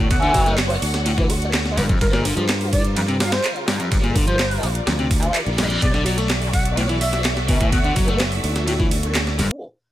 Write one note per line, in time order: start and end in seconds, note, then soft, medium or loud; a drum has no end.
0.00 0.28 D2 medium
0.00 1.74 B3 medium
0.00 1.74 F#4 medium
0.00 5.78 A4 medium
0.00 1.74 C#5 medium
0.00 1.74 D5 medium
0.10 0.15 B2 medium
0.10 0.18 F#5 medium
0.10 1.76 F#5 medium
0.10 kick loud
0.10 closed hi-hat soft
0.10 ride medium
0.22 0.33 D3 loud
0.22 0.30 F#5 medium
0.22 closed hi-hat soft
0.34 0.76 F#1 medium
0.34 0.46 F#3 medium
0.34 kick loud
0.34 open hi-hat medium
0.34 ride medium
0.46 0.54 A3 loud
0.46 closed hi-hat medium
0.58 snare loud
0.58 clap loud
0.58 closed hi-hat soft
0.58 ride loud
0.70 open hi-hat medium
0.82 1.79 D2 medium
0.82 open hi-hat medium
0.82 ride medium
0.94 snare medium
0.94 closed hi-hat medium
1.06 1.11 A2 loud
1.06 closed hi-hat medium
1.06 ride medium
1.18 1.26 E3 medium
1.18 kick medium
1.18 closed hi-hat soft
1.30 open hi-hat medium
1.30 ride medium
1.42 closed hi-hat medium
1.54 snare loud
1.54 clap loud
1.54 closed hi-hat soft
1.54 ride medium
1.66 snare soft
1.66 closed hi-hat soft
1.77 1.93 G1 medium
1.77 1.85 G2 loud
1.77 5.78 G3 medium
1.77 5.78 F4 medium
1.77 5.78 A#4 medium
1.77 3.66 C5 medium
1.77 snare soft
1.77 open hi-hat medium
1.77 ride medium
1.89 2.00 F2 medium
1.89 kick loud
1.89 closed hi-hat medium
2.01 2.31 G1 loud
2.01 2.06 G2 medium
2.01 2.09 A#4 loud
2.01 kick loud
2.01 closed hi-hat medium
2.01 ride medium
2.13 2.24 A#2 loud
2.13 2.21 A#4 medium
2.13 snare medium
2.13 closed hi-hat soft
2.25 2.36 D3 medium
2.25 open hi-hat medium
2.25 ride medium
2.37 3.38 G2 loud
2.37 2.45 F3 loud
2.37 closed hi-hat medium
2.49 snare loud
2.49 clap loud
2.49 closed hi-hat medium
2.49 ride medium
2.61 open hi-hat medium
2.72 2.84 D5 medium
2.72 kick medium
2.72 open hi-hat medium
2.72 ride medium
2.85 closed hi-hat medium
2.96 3.01 F2 loud
2.96 closed hi-hat medium
2.96 ride medium
3.08 3.16 C3 medium
3.08 closed hi-hat soft
3.08 ride soft
3.20 3.30 F5 loud
3.20 snare loud
3.20 open hi-hat medium
3.20 ride medium
3.32 3.44 C5 medium
3.32 snare loud
3.32 closed hi-hat medium
3.32 ride medium
3.44 clap loud
3.44 closed hi-hat medium
3.44 ride medium
3.56 closed hi-hat soft
3.68 3.76 G2 loud
3.68 9.36 D5 medium
3.68 snare loud
3.68 open hi-hat medium
3.68 ride medium
3.80 3.90 F2 medium
3.80 closed hi-hat medium
3.91 4.57 G1 loud
3.91 3.96 G2 medium
3.91 kick loud
3.91 closed hi-hat medium
3.91 ride medium
4.03 4.14 A#2 loud
4.03 closed hi-hat soft
4.15 4.27 D3 medium
4.15 kick loud
4.15 open hi-hat medium
4.15 ride medium
4.27 4.35 F3 loud
4.27 4.63 C5 loud
4.27 closed hi-hat medium
4.39 snare loud
4.39 clap loud
4.39 closed hi-hat medium
4.39 ride medium
4.51 open hi-hat medium
4.63 4.79 A#1 medium
4.63 open hi-hat medium
4.63 ride medium
4.75 closed hi-hat medium
4.87 5.28 D2 medium
4.87 4.92 F2 loud
4.87 snare loud
4.87 closed hi-hat medium
4.87 ride medium
4.87 reverse cymbal medium
4.99 5.07 C3 medium
4.99 closed hi-hat soft
5.11 kick medium
5.11 open hi-hat medium
5.11 ride medium
5.23 closed hi-hat medium
5.35 clap loud
5.35 closed hi-hat medium
5.35 ride medium
5.46 5.76 A#1 loud
5.46 closed hi-hat soft
5.58 5.66 G2 loud
5.58 snare loud
5.58 open hi-hat medium
5.58 ride medium
5.70 5.81 F2 medium
5.70 closed hi-hat medium
5.82 7.49 B1 medium
5.82 5.87 B2 medium
5.82 9.36 B3 medium
5.82 9.36 F#4 medium
5.82 9.51 A4 medium
5.82 9.36 C#5 medium
5.82 5.90 D5 loud
5.82 9.36 E5 medium
5.82 kick loud
5.82 closed hi-hat medium
5.82 ride medium
5.94 6.05 D3 loud
5.94 6.02 D5 medium
5.94 snare medium
5.94 closed hi-hat soft
6.06 6.17 F#3 medium
6.06 open hi-hat medium
6.06 ride medium
6.18 6.26 A3 loud
6.18 closed hi-hat medium
6.30 snare loud
6.30 clap loud
6.30 closed hi-hat medium
6.30 ride medium
6.42 open hi-hat medium
6.53 6.65 F#5 loud
6.53 kick medium
6.53 open hi-hat medium
6.53 ride medium
6.65 closed hi-hat medium
6.77 6.82 A2 loud
6.77 closed hi-hat medium
6.77 ride medium
6.89 6.97 E3 medium
6.89 closed hi-hat soft
6.89 ride soft
7.01 7.09 E5 loud
7.01 open hi-hat medium
7.13 7.21 E5 medium
7.13 snare soft
7.13 closed hi-hat medium
7.25 snare loud
7.25 clap loud
7.25 closed hi-hat medium
7.25 ride medium
7.37 snare soft
7.37 closed hi-hat soft
7.48 7.90 D2 medium
7.48 7.56 B2 loud
7.48 kick loud
7.48 open hi-hat medium
7.48 ride medium
7.61 7.71 A2 medium
7.61 kick loud
7.61 closed hi-hat medium
7.72 7.77 B2 medium
7.72 7.80 F#5 medium
7.72 kick loud
7.72 closed hi-hat medium
7.72 ride medium
7.84 7.95 D3 loud
7.84 7.92 F#5 medium
7.84 closed hi-hat soft
7.96 8.38 F#1 medium
7.96 8.08 F#3 medium
7.96 kick loud
7.96 open hi-hat medium
7.96 ride medium
8.08 8.16 A3 loud
8.08 closed hi-hat medium
8.20 snare loud
8.20 clap loud
8.20 closed hi-hat medium
8.20 ride medium
8.32 open hi-hat medium
8.44 9.40 D2 medium
8.44 open hi-hat medium
8.44 ride medium
8.56 snare medium
8.56 closed hi-hat medium
8.67 8.72 A2 loud
8.67 closed hi-hat medium
8.67 ride medium
8.80 8.87 E3 medium
8.80 kick loud
8.80 closed hi-hat soft
8.91 open hi-hat medium
8.91 ride medium
9.03 closed hi-hat medium
9.15 snare loud
9.15 clap loud
9.15 closed hi-hat medium
9.15 ride medium
9.27 snare soft
9.27 closed hi-hat soft
9.39 9.51 G1 medium
9.39 9.47 G2 loud
9.39 9.51 G3 medium
9.39 9.51 F4 medium
9.39 9.51 A#4 medium
9.39 9.51 C5 medium
9.39 snare soft
9.39 open hi-hat medium
9.39 ride medium